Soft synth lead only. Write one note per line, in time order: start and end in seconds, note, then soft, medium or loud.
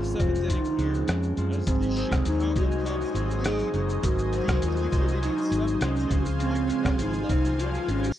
0.00 0.52 F4 loud
0.50 1.10 D#4 loud
1.09 1.53 C#4 loud
1.68 2.22 C4 loud
2.28 2.59 D#4 loud
2.57 3.47 F#4 loud
3.45 4.06 G#4 loud
4.05 4.66 F#4 loud
4.65 5.25 F4 loud
5.24 5.81 D#4 loud
5.82 6.23 C#4 loud
6.42 6.96 C4 loud
7.02 7.61 D#4 loud
7.60 7.91 F4 loud
7.90 8.12 C#4 medium